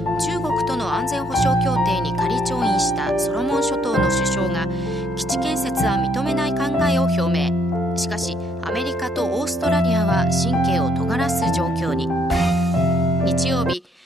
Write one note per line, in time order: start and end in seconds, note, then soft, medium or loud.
0.00 1.32 A1 soft
0.00 1.38 F3 soft
0.00 0.33 A4 soft
0.00 1.39 F5 medium
0.06 0.77 F4 soft
0.06 0.50 A5 medium
0.49 1.20 A4 soft
0.49 0.93 A#5 medium
0.92 1.36 F4 soft
0.92 1.35 A5 medium
1.34 3.93 A#1 soft
1.34 1.77 G5 medium
1.76 2.47 F3 soft
1.76 2.20 A#5 medium
2.18 2.91 G4 soft
2.18 2.63 A5 medium
2.62 3.35 D4 soft
2.62 3.08 G5 medium
3.06 3.79 G4 soft
3.06 3.52 D5 medium
3.51 3.97 D4 soft
3.51 3.96 A#4 medium
3.94 5.75 C2 soft
3.94 5.30 C5 medium
4.40 5.13 F3 soft
4.86 5.60 A4 soft
5.29 5.79 C4 soft
5.29 5.78 F5 medium
5.77 6.74 C2 soft
5.77 6.27 G5 medium
6.26 6.73 C4 soft
6.26 6.73 G4 soft
6.26 6.73 E5 medium
6.74 9.61 F2 soft
6.74 7.74 E5 medium
7.26 8.04 F3 soft
7.72 8.51 A4 soft
7.72 8.69 F5 soft
8.22 8.67 C5 soft
8.68 9.47 A4 soft
8.68 9.17 C5 medium
9.15 9.65 C4 soft
9.15 9.64 D5 medium
9.62 11.40 F2 soft
9.62 10.09 E5 medium
10.08 10.82 C3 soft
10.08 10.54 F5 medium
10.53 11.27 C4 soft
10.53 11.21 G5 medium
11.00 11.44 A4 soft
11.21 11.44 F5 medium
11.42 12.30 E2 soft
11.42 12.09 A5 medium
11.87 12.28 C4 soft
11.87 12.29 G4 soft
12.10 12.33 G5 medium
12.30 13.74 F2 soft
12.30 12.76 F5 medium
12.74 13.49 C3 soft
12.74 13.21 E5 medium
13.20 13.74 C4 soft
13.20 13.67 D5 medium
13.66 13.74 F4 soft
13.66 13.74 C5 medium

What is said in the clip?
中国との安全保障協定に仮調印したソロモン諸島の首相が、基地建設は認めない考えを表明。しかし、アメリカとオーストラリアは神経を尖らす状況に。日曜日、